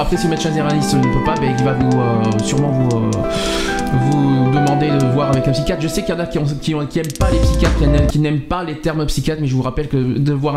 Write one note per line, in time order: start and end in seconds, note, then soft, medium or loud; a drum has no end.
0.00 5.44 G3 medium
0.00 1.56 B4 medium
0.00 0.15 E5 medium
0.15 1.25 A3 medium
0.15 0.99 G5 loud
0.22 4.28 A4 medium
0.26 0.91 G3 medium
0.37 1.03 E4 medium
0.37 closed hi-hat medium
0.59 1.80 C4 medium
0.70 5.45 E5 loud
0.70 closed hi-hat medium
0.81 2.02 G4 loud
0.92 1.46 G3 medium
1.03 1.58 E4 medium
1.03 1.27 B5 loud
1.03 closed hi-hat soft
1.25 1.36 A3 medium
1.25 1.49 A5 loud
1.36 2.46 A3 loud
1.36 closed hi-hat medium
1.47 2.12 G3 medium
1.47 1.71 G5 medium
1.58 2.24 E4 medium
1.58 closed hi-hat medium
1.70 1.93 F#5 medium
1.81 3.02 C4 medium
1.81 percussion blips medium
1.92 2.36 G5 medium
1.92 closed hi-hat medium
2.03 3.24 G4 medium
2.14 2.68 G3 medium
2.25 2.79 E4 loud
2.25 closed hi-hat soft
2.32 closed hi-hat medium
2.39 closed hi-hat medium
2.47 2.57 A3 medium
2.58 5.91 A3 medium
2.58 closed hi-hat soft
2.69 3.34 G3 medium
2.80 3.46 E4 medium
2.91 closed hi-hat medium
3.02 3.74 C4 medium
3.13 closed hi-hat medium
3.24 4.45 G4 medium
3.24 3.69 E5 loud
3.35 3.73 G3 loud
3.46 4.01 E4 loud
3.46 closed hi-hat medium
3.68 3.79 B3 medium
3.68 4.58 G5 loud
3.79 4.29 B3 medium
3.79 closed hi-hat medium
3.90 4.55 G3 medium
4.01 4.67 E4 loud
4.12 5.44 B4 medium
4.12 closed hi-hat soft
4.23 4.95 C4 medium
4.45 6.81 G4 medium
4.56 5.10 G3 medium
4.56 4.91 F#5 loud
4.67 5.22 E4 medium
4.67 closed hi-hat medium
4.89 5.00 B3 medium
4.89 5.22 E5 medium
5.00 7.49 B3 medium
5.00 closed hi-hat medium
5.11 7.26 G3 medium
5.22 7.32 E4 medium
5.22 6.73 E5 loud
5.33 closed hi-hat medium
5.33 percussion blips loud
7.04 closed hi-hat medium
7.10 closed hi-hat medium
7.15 closed hi-hat medium
7.21 8.10 A1 medium
7.21 7.62 C5 loud
7.21 kick loud
7.21 closed hi-hat medium
7.21 crash loud
7.32 7.76 E4 medium
7.32 percussion blips medium
7.43 7.87 C4 medium
7.43 8.10 A4 medium
7.43 kick loud
7.54 7.98 A3 medium
7.54 closed hi-hat medium
7.65 8.10 G3 medium
7.65 kick loud
7.65 snare loud
7.65 closed hi-hat medium
7.65 percussion blips medium
7.76 8.10 E4 medium
7.87 8.10 C4 medium
7.87 8.08 D5 medium
7.98 8.10 A3 medium
7.98 kick loud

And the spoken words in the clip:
Après, si le médecin généraliste ne peut pas, ben, il va vous euh, sûrement vous euh, vous demander de voir avec un psychiatre. Je sais qu'il y en a qui, ont, qui, ont- qui aiment pas les psychiatres, qui, n'a- qui n'aiment pas les termes psychiatre, mais je vous rappelle que de voir